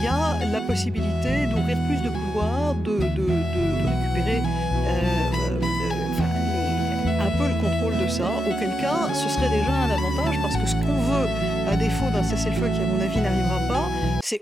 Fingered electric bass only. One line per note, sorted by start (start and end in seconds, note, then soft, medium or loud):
0.10 0.51 E2 medium
0.69 0.95 F#2 medium
0.97 1.28 E2 medium
1.27 1.53 B1 medium
1.55 1.98 E2 loud
1.98 2.38 D2 medium
2.41 2.83 E2 medium
2.98 3.26 D2 medium
3.28 3.58 E2 medium
3.56 3.83 F#1 medium
3.84 4.68 B1 loud
4.71 4.99 B1 medium
5.01 6.14 B1 medium
6.18 7.01 E2 loud
7.05 7.32 E2 medium
7.34 8.21 E2 loud
8.21 9.33 D2 loud
9.38 9.64 D2 loud
9.67 10.50 D2 loud
10.53 11.65 A1 loud
11.71 11.97 A1 medium
12.00 13.11 A1 loud
13.16 13.98 B1 loud
14.03 14.21 B1 medium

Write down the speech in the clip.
y a la possibilité d'ouvrir plus de couloirs, de, récupérer euh, euh, un peu le contrôle de ça, auquel cas ce serait déjà un avantage, parce que ce qu'on veut, à défaut d'un cessez-le-feu qui à mon avis n'arrivera pas, c'est